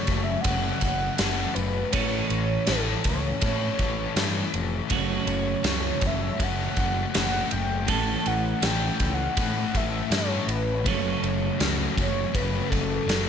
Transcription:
Already playing: F#2 C#3 F#3 A3 C#4 F#4 A4 C#5
0.07 F#1, kick, ride
0.24 E5
0.41 F#2 C#3 F#3 F#5, ride
0.45 F#1 A3 C#4 A4, kick
0.80 F#1 F#3 A3 C#4 A4, kick, ride
1.16 F#1 F#3 A3 C#4 A4, snare, ride
1.55 F#1 B4, ride
1.92 A1 A2 E3 A3 C#4 A4 C#5, kick, ride
2.28 A1 C#5, ride
2.66 A1 E3 A3 C#4 A4, snare, ride
3.04 C#2 C#5, kick, ride
3.40 A2 E3 A3 C#4 A4 C#5, kick, ride
3.77 A1 A3 C#4 A4, kick, ride
4.15 G2 E3 A3 C#4 A4, snare, ride
4.54 F1, ride
4.88 F#1 F#2 C#3 F#3 A3 C#4 F#4 A4, kick, ride
4.94 C#5
5.27 F#1, ride
5.63 C#2 F#3 A3 C#4 A4, snare, ride
6.01 F#1, kick, ride
6.07 E5
6.38 F#1 F#2 C#3 F#3 A3 C#4 A4, kick, ride
6.43 F#5
6.74 F#1 F#3 A3 C#4 A4, kick, ride
7.11 F#3 A3 C#4 A4, snare, ride
7.16 F#1 F#5
7.51 F#1 G5, ride
7.85 A1 A2 E3 A3 C#4 A4 A5, kick, ride
8.26 A1 F#5, ride
8.60 A1 E3 A3 C#4 A4, snare, ride
8.65 G5
9.00 C#2, kick, ride
9.14 F#5
9.35 A2 E3 A3 C#4 A4, kick, ride
9.72 A1 A3 C#4 A4, kick, ride
9.77 E5
10.09 G2 E3 A3 C#4 A4, snare, ride
10.16 C#5
10.47 A1 B4, ride
10.83 F#1 F#2 C#3 F#3 A3 C#4 F#4, kick, ride
10.87 A4 C#5
11.23 F#1, ride
11.58 C#2 F#3 A3 C#4 F#4, snare, ride
11.97 F#1 C#5, kick, ride
12.32 F#1 F#2 C#3 F#3 A3 C#4 F#4 B4, kick, ride
12.70 F#1 F#3 A3 C#4 F#4 A4, kick, ride
13.06 F#1 F#3 A3 C#4 F#4, ride
13.10 snare

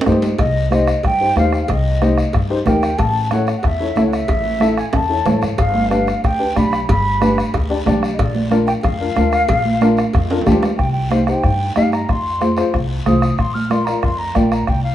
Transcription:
0.01 high timbale
0.06 G2 D#4 G4 C5, bombo low, bombo rim, high conga, short guiro
0.12 low timbale
0.22 low timbale, short guiro
0.39 C2 D#5, bombo low, bombo rim, cowbell, long guiro
0.71 D#4 G4 C5 D#5, bombo rim, high conga, short guiro
0.87 bombo rim, short guiro
1.03 G2 G5, bombo low, bombo rim, cowbell, long guiro
1.20 D#4 G4 C5
1.36 D#2 D#4 G4 C5 F5, bombo rim, high conga, low timbale, short guiro
1.53 bombo rim, short guiro
1.63 F5
1.68 C2 D#5, bombo low, bombo rim, cowbell, long guiro
2.02 D#4 G4 C5, bombo rim, high conga, short guiro
2.18 bombo rim, short guiro
2.33 G2, bombo low, bombo rim, cowbell, long guiro
2.50 D#4 G4 C5
2.66 D#2 D#4 G4 A#4 G5, bombo low, bombo rim, high conga, low conga, low timbale, short guiro
2.83 bombo rim, short guiro
2.98 A1 A5, bombo low, bombo rim, cowbell, long guiro
3.31 E4 A4 C#5 F#5, bombo rim, high conga, short guiro
3.47 bombo rim, short guiro
3.57 F#5
3.63 E2 E5, bombo low, bombo rim, cowbell, long guiro
3.80 E4 A4 C#5
3.96 C#2 E4 A4 C#5, bombo rim, high conga, short guiro
4.07 F#5
4.13 E5, bombo rim, short guiro
4.28 A1, bombo low, bombo rim, cowbell, long guiro
4.45 high conga
4.60 E4 A4 E5, bombo rim, high conga, short guiro
4.77 G#5, bombo rim, short guiro
4.93 E2 A5, bombo low, bombo rim, cowbell, high timbale, long guiro
5.09 E4 A4 C#5
5.26 A1 E4 A4 C#5, bombo rim, high conga, low conga, low timbale, short guiro
5.42 G#1, bombo rim, low timbale, short guiro
5.58 G1 F5, bombo low, bombo rim, cowbell, long guiro
5.75 high conga
5.90 D4 G4 B4 F5, bombo rim, high conga, short guiro
6.07 bombo rim, short guiro
6.24 D2 G5, bombo low, bombo rim, cowbell, long guiro
6.39 D4 G4 B4
6.55 B1 D4 G4 D5 B5, bombo low, bombo rim, high conga, short guiro
6.73 bombo rim, short guiro
6.89 G1 B5, bombo low, bombo rim, cowbell, long guiro
7.21 D4 G4 B4, bombo rim, high conga, short guiro
7.38 bombo rim, short guiro
7.54 D2, bombo low, bombo rim, cowbell, long guiro
7.70 D4 G4 D5
7.86 B1 D4 G4 D5, bombo low, bombo rim, high conga, low conga, low timbale, short guiro
8.03 bombo rim, short guiro
8.13 D#5
8.19 A#1 D5, bombo low, bombo rim, cowbell, long guiro
8.35 high conga
8.50 D4 F4 A#4 D5, bombo rim, high conga, short guiro
8.67 G5, bombo rim, short guiro
8.82 F2 F5, bombo low, bombo rim, cowbell, long guiro
9.00 D4 F4 A#4
9.16 D2 D4 F4 A#4, bombo rim, high conga, low timbale, short guiro
9.32 bombo rim, short guiro
9.48 A#1, bombo low, bombo rim, cowbell, long guiro
9.65 high conga
9.81 D4 F4 A#4, bombo rim, high conga, short guiro
9.97 bombo rim, short guiro
10.13 F2, bombo low, bombo rim, cowbell, long guiro
10.30 D4 F4 A#4, high timbale
10.41 high timbale
10.46 D2 D4 F4 G4, bombo low, bombo rim, high conga, low conga, short guiro
10.52 low timbale
10.63 bombo rim, low timbale, short guiro
10.77 C2 G5, bombo low, bombo rim, long guiro
10.92 G5
11.10 D#4 G4 C5 F5, bombo rim, high conga, short guiro
11.27 D#4 G4 C5 G5, bombo rim, short guiro
11.44 G2, bombo low, bombo rim, long guiro
11.76 G2 D#4 G4 D#5 F5, bombo rim, high conga, short guiro
11.92 A#5, bombo rim, short guiro
12.09 F2 C6, bombo low, bombo rim, long guiro
12.40 F4 G#4 C5, bombo rim, high conga, short guiro
12.57 F4 G#4 C5, bombo rim, short guiro
12.74 C2, bombo low, bombo rim, long guiro
13.06 C2 F4 G#4 C5 D#6, bombo rim, high conga, low conga, short guiro
13.22 bombo rim, short guiro
13.38 A#1 C6, bombo low, bombo rim, long guiro
13.54 F6, high conga
13.70 F4 A#4 D5 C6, bombo rim, high conga, short guiro
13.85 F4 A#4 D5 A#5, bombo rim, short guiro
14.02 F2 C6, bombo low, bombo rim, long guiro
14.19 A#5
14.35 A#1 F4 A#4 D5 G5, bombo low, bombo rim, high conga, short guiro
14.52 A#5, bombo rim, short guiro
14.67 C2 G5, bombo low, bombo rim, long guiro
14.83 F5

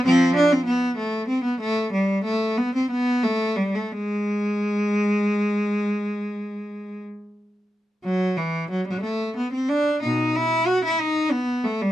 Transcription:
0.06 F3 C4
0.36 D4
0.53 C4
0.66 B3
0.98 A3
1.28 C4
1.44 B3
1.61 A3
1.93 G3
2.25 A3
2.58 B3
2.76 C4
2.91 B3
3.23 A3
3.57 G3
3.75 A3
3.92 G#3
8.04 F#3
8.37 E3
8.71 F#3
8.88 G3
9.03 A3
9.37 B3
9.53 C4
9.69 D4
10.02 B2 D#4
10.36 E4
10.67 F#4
10.85 E4
11.00 D#4
11.32 B3
11.64 A3
11.82 G3

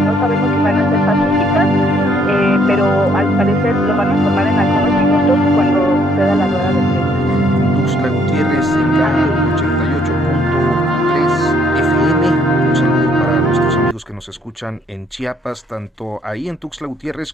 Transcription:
Already playing: F2 G2 C3 D3 G3 B3 F4 F5
0.04 D4
2.08 B3
3.61 B3
4.12 D4
8.28 D#3 D#4
8.60 A#3
8.67 F4
10.39 F4
11.04 G4
11.40 D#4
12.43 D#4
13.45 F4

